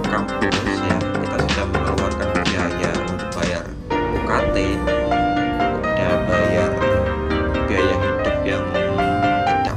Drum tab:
HH |----------------|xx-xxx-xxx-x----|----------------|----------------|
SH |xxxxxxxxxxxxxxxx|xxxxxxxxxxxx----|----------------|----------------|
CP |----x-------x---|----x-----------|----------------|----------------|
SD |----o-------o---|----o-------o---|----------------|----------------|
BD |o---o---o---o---|o---o---o---o---|----------------|----------------|

HH |----------------|
SH |----------------|
CP |----------------|
SD |----------------|
BD |----------------|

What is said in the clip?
kampus ya kita sudah mengeluarkan biaya untuk bayar UKT udah bayar biaya hidup yang tidak